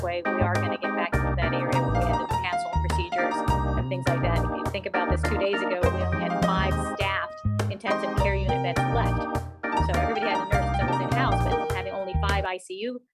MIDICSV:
0, 0, Header, 1, 5, 480
1, 0, Start_track
1, 0, Key_signature, -3, "minor"
1, 0, Tempo, 587084
1, 926, Time_signature, 4, 2, 24, 8
1, 10183, End_track
2, 0, Start_track
2, 0, Title_t, "Upright piano"
2, 0, Program_c, 0, 0
2, 1432, Note_on_c, 0, 82, 102
2, 1574, Note_off_c, 0, 82, 0
2, 1592, Note_on_c, 0, 77, 85
2, 1734, Note_off_c, 0, 77, 0
2, 1743, Note_on_c, 0, 82, 94
2, 1871, Note_on_c, 0, 81, 67
2, 1890, Note_off_c, 0, 82, 0
2, 1898, Note_off_c, 0, 81, 0
2, 1907, Note_on_c, 0, 82, 102
2, 2052, Note_off_c, 0, 82, 0
2, 2065, Note_on_c, 0, 77, 87
2, 2210, Note_off_c, 0, 77, 0
2, 2229, Note_on_c, 0, 82, 76
2, 2373, Note_off_c, 0, 82, 0
2, 2388, Note_on_c, 0, 82, 83
2, 2532, Note_off_c, 0, 82, 0
2, 2551, Note_on_c, 0, 77, 82
2, 2693, Note_off_c, 0, 77, 0
2, 2707, Note_on_c, 0, 82, 83
2, 2850, Note_off_c, 0, 82, 0
2, 2862, Note_on_c, 0, 82, 101
2, 4260, Note_off_c, 0, 82, 0
2, 4753, Note_on_c, 0, 71, 70
2, 4779, Note_off_c, 0, 71, 0
2, 4790, Note_on_c, 0, 72, 96
2, 4893, Note_off_c, 0, 72, 0
2, 4910, Note_on_c, 0, 75, 89
2, 5132, Note_off_c, 0, 75, 0
2, 5151, Note_on_c, 0, 77, 84
2, 5248, Note_off_c, 0, 77, 0
2, 5261, Note_on_c, 0, 75, 113
2, 6183, Note_off_c, 0, 75, 0
2, 6430, Note_on_c, 0, 83, 66
2, 6456, Note_off_c, 0, 83, 0
2, 6463, Note_on_c, 0, 75, 93
2, 6468, Note_on_c, 0, 84, 98
2, 6677, Note_off_c, 0, 75, 0
2, 6689, Note_off_c, 0, 84, 0
2, 6700, Note_on_c, 0, 74, 79
2, 6704, Note_on_c, 0, 82, 92
2, 6916, Note_off_c, 0, 74, 0
2, 6927, Note_off_c, 0, 82, 0
2, 6936, Note_on_c, 0, 70, 74
2, 6940, Note_on_c, 0, 79, 95
2, 7154, Note_off_c, 0, 70, 0
2, 7165, Note_off_c, 0, 79, 0
2, 7186, Note_on_c, 0, 79, 107
2, 7640, Note_off_c, 0, 79, 0
2, 7949, Note_on_c, 0, 81, 67
2, 7976, Note_off_c, 0, 81, 0
2, 7985, Note_on_c, 0, 82, 106
2, 8130, Note_off_c, 0, 82, 0
2, 8145, Note_on_c, 0, 77, 89
2, 8290, Note_off_c, 0, 77, 0
2, 8301, Note_on_c, 0, 79, 81
2, 8422, Note_on_c, 0, 81, 67
2, 8448, Note_off_c, 0, 79, 0
2, 8451, Note_off_c, 0, 81, 0
2, 8461, Note_on_c, 0, 82, 93
2, 8608, Note_off_c, 0, 82, 0
2, 8620, Note_on_c, 0, 77, 111
2, 8767, Note_off_c, 0, 77, 0
2, 8779, Note_on_c, 0, 79, 91
2, 8895, Note_on_c, 0, 81, 68
2, 8925, Note_off_c, 0, 81, 0
2, 8927, Note_off_c, 0, 79, 0
2, 8932, Note_on_c, 0, 82, 96
2, 9083, Note_off_c, 0, 82, 0
2, 9092, Note_on_c, 0, 77, 85
2, 9243, Note_off_c, 0, 77, 0
2, 9253, Note_on_c, 0, 79, 100
2, 9403, Note_off_c, 0, 79, 0
2, 9410, Note_on_c, 0, 70, 93
2, 9415, Note_on_c, 0, 79, 98
2, 10183, Note_off_c, 0, 70, 0
2, 10183, Note_off_c, 0, 79, 0
2, 10183, End_track
3, 0, Start_track
3, 0, Title_t, "Tonewheel organ"
3, 0, Program_c, 1, 16
3, 204, Note_on_c, 1, 56, 95
3, 205, Note_on_c, 1, 60, 94
3, 208, Note_on_c, 1, 63, 91
3, 211, Note_on_c, 1, 67, 107
3, 376, Note_off_c, 1, 56, 0
3, 377, Note_off_c, 1, 60, 0
3, 378, Note_off_c, 1, 63, 0
3, 380, Note_off_c, 1, 67, 0
3, 444, Note_on_c, 1, 56, 86
3, 447, Note_on_c, 1, 60, 79
3, 449, Note_on_c, 1, 63, 79
3, 451, Note_on_c, 1, 67, 96
3, 616, Note_off_c, 1, 56, 0
3, 618, Note_off_c, 1, 60, 0
3, 618, Note_off_c, 1, 63, 0
3, 620, Note_off_c, 1, 67, 0
3, 680, Note_on_c, 1, 56, 92
3, 685, Note_on_c, 1, 60, 90
3, 689, Note_on_c, 1, 63, 92
3, 691, Note_on_c, 1, 67, 98
3, 854, Note_off_c, 1, 56, 0
3, 857, Note_off_c, 1, 60, 0
3, 858, Note_off_c, 1, 63, 0
3, 859, Note_off_c, 1, 67, 0
3, 919, Note_on_c, 1, 58, 88
3, 922, Note_on_c, 1, 62, 77
3, 926, Note_on_c, 1, 63, 76
3, 927, Note_on_c, 1, 67, 100
3, 1093, Note_off_c, 1, 58, 0
3, 1095, Note_off_c, 1, 62, 0
3, 1097, Note_off_c, 1, 63, 0
3, 1098, Note_off_c, 1, 67, 0
3, 1161, Note_on_c, 1, 58, 85
3, 1163, Note_on_c, 1, 62, 75
3, 1165, Note_on_c, 1, 63, 73
3, 1169, Note_on_c, 1, 67, 92
3, 1838, Note_off_c, 1, 58, 0
3, 1839, Note_off_c, 1, 62, 0
3, 1841, Note_off_c, 1, 63, 0
3, 1843, Note_off_c, 1, 67, 0
3, 2599, Note_on_c, 1, 58, 77
3, 2602, Note_on_c, 1, 62, 75
3, 2604, Note_on_c, 1, 63, 71
3, 2607, Note_on_c, 1, 67, 91
3, 3108, Note_off_c, 1, 58, 0
3, 3109, Note_off_c, 1, 62, 0
3, 3111, Note_off_c, 1, 63, 0
3, 3112, Note_off_c, 1, 67, 0
3, 3317, Note_on_c, 1, 58, 83
3, 3321, Note_on_c, 1, 62, 72
3, 3321, Note_on_c, 1, 63, 72
3, 3326, Note_on_c, 1, 67, 86
3, 3827, Note_off_c, 1, 58, 0
3, 3829, Note_off_c, 1, 62, 0
3, 3829, Note_off_c, 1, 63, 0
3, 3832, Note_off_c, 1, 67, 0
3, 4037, Note_on_c, 1, 58, 98
3, 4040, Note_on_c, 1, 62, 81
3, 4042, Note_on_c, 1, 63, 91
3, 4044, Note_on_c, 1, 67, 110
3, 4211, Note_off_c, 1, 58, 0
3, 4213, Note_off_c, 1, 62, 0
3, 4214, Note_off_c, 1, 63, 0
3, 4215, Note_off_c, 1, 67, 0
3, 4279, Note_on_c, 1, 58, 79
3, 4282, Note_on_c, 1, 62, 78
3, 4285, Note_on_c, 1, 63, 73
3, 4287, Note_on_c, 1, 65, 96
3, 4452, Note_off_c, 1, 58, 0
3, 4454, Note_off_c, 1, 62, 0
3, 4455, Note_off_c, 1, 63, 0
3, 4456, Note_off_c, 1, 65, 0
3, 4521, Note_on_c, 1, 58, 96
3, 4525, Note_on_c, 1, 62, 91
3, 4528, Note_on_c, 1, 63, 87
3, 4530, Note_on_c, 1, 70, 103
3, 4694, Note_off_c, 1, 58, 0
3, 4695, Note_off_c, 1, 62, 0
3, 4697, Note_off_c, 1, 63, 0
3, 4698, Note_off_c, 1, 70, 0
3, 4762, Note_on_c, 1, 56, 71
3, 4766, Note_on_c, 1, 60, 66
3, 4768, Note_on_c, 1, 63, 66
3, 4768, Note_on_c, 1, 67, 78
3, 4934, Note_off_c, 1, 56, 0
3, 4936, Note_off_c, 1, 60, 0
3, 4937, Note_off_c, 1, 63, 0
3, 4937, Note_off_c, 1, 67, 0
3, 5002, Note_on_c, 1, 56, 68
3, 5007, Note_on_c, 1, 60, 62
3, 5007, Note_on_c, 1, 63, 64
3, 5008, Note_on_c, 1, 67, 78
3, 5678, Note_off_c, 1, 56, 0
3, 5681, Note_off_c, 1, 60, 0
3, 5681, Note_off_c, 1, 63, 0
3, 5681, Note_off_c, 1, 67, 0
3, 6438, Note_on_c, 1, 56, 80
3, 6441, Note_on_c, 1, 60, 74
3, 6443, Note_on_c, 1, 63, 71
3, 6447, Note_on_c, 1, 67, 94
3, 6681, Note_off_c, 1, 56, 0
3, 6682, Note_off_c, 1, 60, 0
3, 6683, Note_off_c, 1, 63, 0
3, 6685, Note_off_c, 1, 67, 0
3, 7160, Note_on_c, 1, 58, 74
3, 7164, Note_on_c, 1, 62, 73
3, 7165, Note_on_c, 1, 63, 72
3, 7169, Note_on_c, 1, 67, 94
3, 7668, Note_off_c, 1, 58, 0
3, 7670, Note_off_c, 1, 62, 0
3, 7671, Note_off_c, 1, 63, 0
3, 7673, Note_off_c, 1, 67, 0
3, 7877, Note_on_c, 1, 58, 79
3, 7881, Note_on_c, 1, 62, 82
3, 7882, Note_on_c, 1, 63, 78
3, 7884, Note_on_c, 1, 67, 92
3, 8051, Note_off_c, 1, 58, 0
3, 8053, Note_off_c, 1, 62, 0
3, 8054, Note_off_c, 1, 63, 0
3, 8055, Note_off_c, 1, 67, 0
3, 8120, Note_on_c, 1, 58, 75
3, 8123, Note_on_c, 1, 62, 66
3, 8124, Note_on_c, 1, 63, 69
3, 8126, Note_on_c, 1, 67, 85
3, 8293, Note_off_c, 1, 58, 0
3, 8294, Note_off_c, 1, 62, 0
3, 8295, Note_off_c, 1, 63, 0
3, 8296, Note_off_c, 1, 67, 0
3, 8357, Note_on_c, 1, 58, 88
3, 8361, Note_on_c, 1, 62, 82
3, 8363, Note_on_c, 1, 63, 77
3, 8364, Note_on_c, 1, 67, 87
3, 8531, Note_off_c, 1, 58, 0
3, 8533, Note_off_c, 1, 62, 0
3, 8534, Note_off_c, 1, 63, 0
3, 8535, Note_off_c, 1, 67, 0
3, 8594, Note_on_c, 1, 58, 69
3, 8598, Note_on_c, 1, 62, 66
3, 8602, Note_on_c, 1, 63, 70
3, 8605, Note_on_c, 1, 67, 78
3, 8769, Note_off_c, 1, 58, 0
3, 8772, Note_off_c, 1, 62, 0
3, 8774, Note_off_c, 1, 63, 0
3, 8775, Note_off_c, 1, 67, 0
3, 8835, Note_on_c, 1, 58, 73
3, 8838, Note_on_c, 1, 62, 60
3, 8841, Note_on_c, 1, 63, 64
3, 8843, Note_on_c, 1, 67, 83
3, 9515, Note_off_c, 1, 58, 0
3, 9516, Note_off_c, 1, 62, 0
3, 9518, Note_off_c, 1, 63, 0
3, 9519, Note_off_c, 1, 67, 0
3, 10183, End_track
4, 0, Start_track
4, 0, Title_t, "Fingered electric bass"
4, 0, Program_c, 2, 33
4, 333, Note_on_c, 2, 44, 86
4, 526, Note_off_c, 2, 44, 0
4, 929, Note_on_c, 2, 36, 106
4, 1168, Note_on_c, 2, 48, 92
4, 1180, Note_off_c, 2, 36, 0
4, 1361, Note_off_c, 2, 48, 0
4, 1407, Note_on_c, 2, 48, 104
4, 1533, Note_on_c, 2, 34, 84
4, 1546, Note_off_c, 2, 48, 0
4, 1726, Note_off_c, 2, 34, 0
4, 2249, Note_on_c, 2, 39, 90
4, 2443, Note_off_c, 2, 39, 0
4, 2844, Note_on_c, 2, 36, 105
4, 3085, Note_on_c, 2, 48, 91
4, 3097, Note_off_c, 2, 36, 0
4, 3278, Note_off_c, 2, 48, 0
4, 3328, Note_on_c, 2, 48, 103
4, 3451, Note_on_c, 2, 34, 83
4, 3463, Note_off_c, 2, 48, 0
4, 3644, Note_off_c, 2, 34, 0
4, 4169, Note_on_c, 2, 39, 88
4, 4363, Note_off_c, 2, 39, 0
4, 4768, Note_on_c, 2, 41, 102
4, 5005, Note_on_c, 2, 53, 91
4, 5017, Note_off_c, 2, 41, 0
4, 5198, Note_off_c, 2, 53, 0
4, 5242, Note_on_c, 2, 53, 99
4, 5368, Note_on_c, 2, 39, 76
4, 5381, Note_off_c, 2, 53, 0
4, 5562, Note_off_c, 2, 39, 0
4, 6090, Note_on_c, 2, 44, 85
4, 6283, Note_off_c, 2, 44, 0
4, 6684, Note_on_c, 2, 36, 101
4, 6928, Note_on_c, 2, 48, 87
4, 6940, Note_off_c, 2, 36, 0
4, 7120, Note_off_c, 2, 48, 0
4, 7169, Note_on_c, 2, 48, 106
4, 7292, Note_on_c, 2, 34, 86
4, 7305, Note_off_c, 2, 48, 0
4, 7485, Note_off_c, 2, 34, 0
4, 8008, Note_on_c, 2, 39, 93
4, 8202, Note_off_c, 2, 39, 0
4, 8604, Note_on_c, 2, 36, 102
4, 8842, Note_on_c, 2, 48, 106
4, 8854, Note_off_c, 2, 36, 0
4, 9037, Note_off_c, 2, 48, 0
4, 9082, Note_on_c, 2, 48, 103
4, 9208, Note_on_c, 2, 34, 86
4, 9220, Note_off_c, 2, 48, 0
4, 9402, Note_off_c, 2, 34, 0
4, 9926, Note_on_c, 2, 39, 97
4, 10120, Note_off_c, 2, 39, 0
4, 10183, End_track
5, 0, Start_track
5, 0, Title_t, "Cajon"
5, 94, Note_on_c, 9, 38, 20
5, 176, Note_off_c, 9, 38, 0
5, 211, Note_on_c, 9, 38, 35
5, 293, Note_off_c, 9, 38, 0
5, 452, Note_on_c, 9, 38, 113
5, 533, Note_off_c, 9, 38, 0
5, 690, Note_on_c, 9, 38, 33
5, 772, Note_off_c, 9, 38, 0
5, 929, Note_on_c, 9, 36, 105
5, 1011, Note_off_c, 9, 36, 0
5, 1168, Note_on_c, 9, 38, 34
5, 1250, Note_off_c, 9, 38, 0
5, 1297, Note_on_c, 9, 38, 35
5, 1379, Note_off_c, 9, 38, 0
5, 1410, Note_on_c, 9, 38, 100
5, 1492, Note_off_c, 9, 38, 0
5, 1647, Note_on_c, 9, 36, 77
5, 1728, Note_off_c, 9, 36, 0
5, 1886, Note_on_c, 9, 36, 110
5, 1967, Note_off_c, 9, 36, 0
5, 2123, Note_on_c, 9, 38, 41
5, 2205, Note_off_c, 9, 38, 0
5, 2369, Note_on_c, 9, 38, 114
5, 2451, Note_off_c, 9, 38, 0
5, 2488, Note_on_c, 9, 38, 22
5, 2569, Note_off_c, 9, 38, 0
5, 2602, Note_on_c, 9, 38, 37
5, 2684, Note_off_c, 9, 38, 0
5, 2844, Note_on_c, 9, 36, 115
5, 2926, Note_off_c, 9, 36, 0
5, 3082, Note_on_c, 9, 38, 34
5, 3164, Note_off_c, 9, 38, 0
5, 3214, Note_on_c, 9, 38, 37
5, 3296, Note_off_c, 9, 38, 0
5, 3328, Note_on_c, 9, 38, 106
5, 3410, Note_off_c, 9, 38, 0
5, 3566, Note_on_c, 9, 36, 89
5, 3647, Note_off_c, 9, 36, 0
5, 3806, Note_on_c, 9, 36, 107
5, 3888, Note_off_c, 9, 36, 0
5, 3932, Note_on_c, 9, 38, 19
5, 4013, Note_off_c, 9, 38, 0
5, 4046, Note_on_c, 9, 38, 34
5, 4128, Note_off_c, 9, 38, 0
5, 4291, Note_on_c, 9, 38, 123
5, 4373, Note_off_c, 9, 38, 0
5, 4530, Note_on_c, 9, 38, 31
5, 4612, Note_off_c, 9, 38, 0
5, 4767, Note_on_c, 9, 36, 123
5, 4849, Note_off_c, 9, 36, 0
5, 5008, Note_on_c, 9, 38, 34
5, 5090, Note_off_c, 9, 38, 0
5, 5138, Note_on_c, 9, 38, 35
5, 5219, Note_off_c, 9, 38, 0
5, 5253, Note_on_c, 9, 38, 110
5, 5334, Note_off_c, 9, 38, 0
5, 5487, Note_on_c, 9, 36, 84
5, 5569, Note_off_c, 9, 36, 0
5, 5726, Note_on_c, 9, 36, 112
5, 5808, Note_off_c, 9, 36, 0
5, 5967, Note_on_c, 9, 38, 37
5, 6049, Note_off_c, 9, 38, 0
5, 6209, Note_on_c, 9, 38, 118
5, 6291, Note_off_c, 9, 38, 0
5, 6329, Note_on_c, 9, 38, 25
5, 6411, Note_off_c, 9, 38, 0
5, 6444, Note_on_c, 9, 38, 38
5, 6525, Note_off_c, 9, 38, 0
5, 6683, Note_on_c, 9, 36, 115
5, 6765, Note_off_c, 9, 36, 0
5, 6922, Note_on_c, 9, 38, 37
5, 7003, Note_off_c, 9, 38, 0
5, 7165, Note_on_c, 9, 38, 106
5, 7247, Note_off_c, 9, 38, 0
5, 7403, Note_on_c, 9, 36, 80
5, 7485, Note_off_c, 9, 36, 0
5, 7643, Note_on_c, 9, 36, 125
5, 7725, Note_off_c, 9, 36, 0
5, 7769, Note_on_c, 9, 38, 22
5, 7851, Note_off_c, 9, 38, 0
5, 7883, Note_on_c, 9, 38, 34
5, 7965, Note_off_c, 9, 38, 0
5, 8128, Note_on_c, 9, 38, 124
5, 8209, Note_off_c, 9, 38, 0
5, 8364, Note_on_c, 9, 38, 36
5, 8446, Note_off_c, 9, 38, 0
5, 8603, Note_on_c, 9, 36, 105
5, 8685, Note_off_c, 9, 36, 0
5, 8844, Note_on_c, 9, 38, 33
5, 8926, Note_off_c, 9, 38, 0
5, 8977, Note_on_c, 9, 38, 33
5, 9059, Note_off_c, 9, 38, 0
5, 9089, Note_on_c, 9, 38, 103
5, 9170, Note_off_c, 9, 38, 0
5, 9324, Note_on_c, 9, 36, 85
5, 9406, Note_off_c, 9, 36, 0
5, 9564, Note_on_c, 9, 36, 124
5, 9646, Note_off_c, 9, 36, 0
5, 9805, Note_on_c, 9, 38, 39
5, 9886, Note_off_c, 9, 38, 0
5, 10049, Note_on_c, 9, 38, 127
5, 10131, Note_off_c, 9, 38, 0
5, 10183, End_track
0, 0, End_of_file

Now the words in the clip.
way, we are going to get back into that area where we had to cancel procedures and things like that. If you think about this, two days ago we only had five staffed intensive care unit beds left. So everybody had a nurse that was in house, but having only five ICU